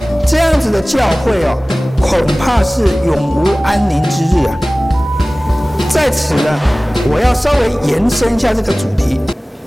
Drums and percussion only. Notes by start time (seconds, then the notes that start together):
0.09 closed hi-hat
0.23 kick, closed hi-hat, tambourine
0.53 kick, snare, closed hi-hat, tambourine
0.82 closed hi-hat, tambourine
1.10 snare, closed hi-hat, tambourine
1.40 closed hi-hat, tambourine
1.68 snare, closed hi-hat, tambourine
1.97 kick, closed hi-hat, tambourine
2.27 snare, closed hi-hat, tambourine
2.56 kick, closed hi-hat, tambourine
2.86 kick, snare, closed hi-hat, tambourine
3.15 closed hi-hat, tambourine
3.30 closed hi-hat
3.45 snare, closed hi-hat, tambourine
3.74 closed hi-hat, tambourine
4.02 snare, closed hi-hat, tambourine
4.32 kick, closed hi-hat, tambourine
4.62 snare, closed hi-hat, tambourine
4.90 kick, closed hi-hat, tambourine
5.20 kick, snare, closed hi-hat, tambourine
5.49 kick, closed hi-hat, tambourine
5.65 closed hi-hat
5.79 snare, closed hi-hat, tambourine
6.08 closed hi-hat, tambourine
6.36 snare, closed hi-hat, tambourine
6.65 kick, closed hi-hat, tambourine
6.94 snare, closed hi-hat, tambourine
7.10 closed hi-hat
7.24 kick, closed hi-hat, tambourine
7.53 kick, snare, closed hi-hat, tambourine
7.82 closed hi-hat, tambourine
8.11 snare, closed hi-hat, tambourine
8.40 closed hi-hat, tambourine
8.69 snare, closed hi-hat, tambourine
8.98 kick, closed hi-hat, tambourine
9.27 snare, closed hi-hat, tambourine